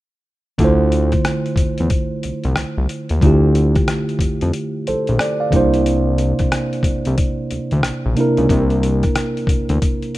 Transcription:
0.58 1.13 D2 medium
0.58 3.18 D3 medium
0.58 3.19 A3 medium
0.58 3.19 E4 medium
0.58 kick medium
0.58 closed hi-hat medium
0.62 3.20 F4 medium
0.62 3.21 C5 medium
0.92 closed hi-hat medium
1.12 kick medium
1.12 cross-stick soft
1.12 closed hi-hat soft
1.25 cross-stick medium
1.25 closed hi-hat medium
1.46 closed hi-hat soft
1.56 1.65 E2 soft
1.56 kick medium
1.56 closed hi-hat medium
1.78 1.89 E2 medium
1.78 closed hi-hat soft
1.90 kick medium
1.90 closed hi-hat medium
2.23 2.33 C2 soft
2.23 closed hi-hat medium
2.44 2.54 C2 medium
2.44 closed hi-hat soft
2.56 2.65 C2 soft
2.56 cross-stick medium
2.56 closed hi-hat medium
2.78 2.87 C2 medium
2.89 closed hi-hat medium
3.09 3.20 D#2 medium
3.09 closed hi-hat soft
3.21 3.76 D2 loud
3.21 4.83 D3 medium
3.21 4.83 A3 medium
3.21 4.84 E4 medium
3.21 4.85 F4 medium
3.21 kick medium
3.21 closed hi-hat medium
3.26 4.86 G4 medium
3.55 closed hi-hat medium
3.75 kick medium
3.75 cross-stick soft
3.75 closed hi-hat soft
3.88 cross-stick medium
3.88 closed hi-hat medium
4.09 closed hi-hat soft
4.19 4.28 F2 soft
4.19 kick medium
4.19 closed hi-hat medium
4.41 4.52 F2 medium
4.41 closed hi-hat soft
4.53 closed hi-hat medium
4.87 4.96 A#1 soft
4.87 5.19 A4 soft
4.87 5.18 C5 soft
4.87 closed hi-hat medium
5.07 5.18 A#1 medium
5.07 closed hi-hat soft
5.19 5.39 D5 medium
5.19 cross-stick medium
5.19 closed hi-hat medium
5.40 5.72 D5 soft
5.40 5.71 F5 soft
5.51 6.34 C2 medium
5.51 8.11 C3 medium
5.51 8.12 A#3 medium
5.51 8.13 D4 medium
5.51 kick medium
5.51 closed hi-hat medium
5.55 8.13 E4 medium
5.55 8.14 C5 medium
5.74 closed hi-hat soft
5.86 closed hi-hat medium
6.18 closed hi-hat medium
6.39 kick medium
6.39 cross-stick soft
6.39 closed hi-hat soft
6.52 cross-stick medium
6.52 closed hi-hat medium
6.73 closed hi-hat soft
6.83 6.92 C2 soft
6.83 kick medium
6.83 closed hi-hat medium
7.05 7.16 C2 medium
7.05 closed hi-hat soft
7.18 kick medium
7.18 closed hi-hat medium
7.51 7.60 D2 soft
7.51 closed hi-hat medium
7.71 7.82 D2 medium
7.71 closed hi-hat soft
7.83 7.92 A#1 soft
7.83 cross-stick medium
7.83 closed hi-hat medium
8.06 8.15 A#1 medium
8.15 10.17 C3 medium
8.15 10.17 A#3 medium
8.15 10.17 D4 medium
8.15 10.17 E4 medium
8.15 closed hi-hat medium
8.21 10.12 A#4 medium
8.37 8.48 C#2 medium
8.37 closed hi-hat soft
8.49 9.04 C2 loud
8.49 kick medium
8.49 closed hi-hat medium
8.70 closed hi-hat soft
8.83 closed hi-hat medium
9.03 kick medium
9.03 cross-stick soft
9.03 closed hi-hat soft
9.15 cross-stick medium
9.15 closed hi-hat medium
9.37 closed hi-hat soft
9.47 9.56 D2 soft
9.47 kick medium
9.47 closed hi-hat medium
9.69 9.79 D2 medium
9.69 closed hi-hat soft
9.82 kick medium
9.82 closed hi-hat medium
10.02 closed hi-hat soft

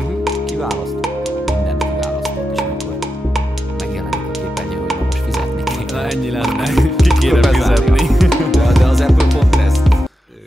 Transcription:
0.00 1.46 C#2 medium
0.00 3.21 C#3 medium
0.00 6.73 G#3 medium
0.00 6.74 D#4 medium
0.00 3.21 F4 medium
0.00 1.06 G#4 loud
0.27 closed hi-hat soft
0.27 percussion blips medium
0.30 closed hi-hat soft
0.32 closed hi-hat soft
0.35 closed hi-hat soft
0.49 closed hi-hat medium
0.71 closed hi-hat medium
0.71 percussion blips soft
1.04 1.50 C5 loud
1.04 closed hi-hat soft
1.04 percussion blips medium
1.26 closed hi-hat medium
1.48 3.22 C#2 medium
1.48 2.36 D#5 loud
1.48 closed hi-hat medium
1.48 percussion blips soft
1.81 closed hi-hat soft
1.81 percussion blips medium
2.03 closed hi-hat medium
2.25 closed hi-hat medium
2.25 percussion blips soft
2.36 2.99 C#5 loud
2.58 closed hi-hat soft
2.58 percussion blips medium
2.81 closed hi-hat medium
3.02 closed hi-hat medium
3.02 percussion blips soft
3.24 4.99 C2 medium
3.24 6.74 C3 medium
3.24 6.74 A#4 medium
3.36 closed hi-hat soft
3.36 percussion blips medium
3.58 closed hi-hat medium
3.80 closed hi-hat medium
4.13 closed hi-hat soft
4.13 percussion blips medium
4.35 closed hi-hat medium
4.57 closed hi-hat medium
4.57 percussion blips soft
4.90 closed hi-hat medium
4.90 percussion blips medium
5.01 6.75 C2 medium
5.12 closed hi-hat medium
5.34 closed hi-hat medium
5.34 percussion blips soft
5.37 percussion blips soft
5.40 percussion blips soft
5.42 percussion blips soft
5.67 closed hi-hat soft
5.67 percussion blips medium
5.71 closed hi-hat soft
5.75 closed hi-hat soft
5.89 closed hi-hat medium
6.11 closed hi-hat medium
6.33 6.79 C4 medium
6.44 closed hi-hat soft
6.44 percussion blips medium
6.48 percussion blips medium
6.52 percussion blips soft
6.55 percussion blips soft
6.59 percussion blips soft
6.63 closed hi-hat medium
6.63 percussion blips soft
6.77 6.84 C#2 loud
6.77 10.07 C#3 medium
6.77 10.07 C4 medium
6.77 10.07 D#4 medium
6.77 7.23 D#4 loud
6.77 10.07 F4 medium
6.77 percussion blips medium
6.99 7.26 C#2 medium
6.99 kick loud
6.99 closed hi-hat medium
7.05 closed hi-hat medium
7.11 closed hi-hat medium
7.11 percussion blips medium
7.16 closed hi-hat soft
7.22 7.67 F4 loud
7.22 closed hi-hat medium
7.33 7.59 C#2 loud
7.44 kick loud
7.44 snare loud
7.44 closed hi-hat medium
7.55 percussion blips medium
7.66 7.80 G#1 medium
7.66 8.11 G4 loud
7.77 closed hi-hat medium
7.88 8.02 G#1 medium
7.88 kick loud
7.99 closed hi-hat loud
7.99 percussion blips medium
8.10 8.17 G#1 loud
8.10 8.34 F4 loud
8.21 kick loud
8.21 closed hi-hat medium
8.32 8.54 D#4 loud
8.32 snare loud
8.32 percussion blips medium
8.54 8.61 C#2 loud
8.54 8.78 C#4 loud
8.54 closed hi-hat medium
8.65 kick medium
8.70 kick medium
8.76 9.03 C#2 medium
8.76 9.64 C4 medium
8.76 kick medium
8.76 closed hi-hat loud
8.76 percussion blips medium
8.81 kick loud
8.98 closed hi-hat medium
9.09 9.36 C#2 loud
9.09 kick loud
9.20 snare loud
9.20 percussion blips medium
9.31 closed hi-hat medium
9.42 kick loud
9.53 10.02 C#2 medium
9.53 closed hi-hat medium
9.53 percussion blips medium
9.75 closed hi-hat medium
9.86 10.07 C4 medium
9.86 kick loud
9.92 percussion blips medium

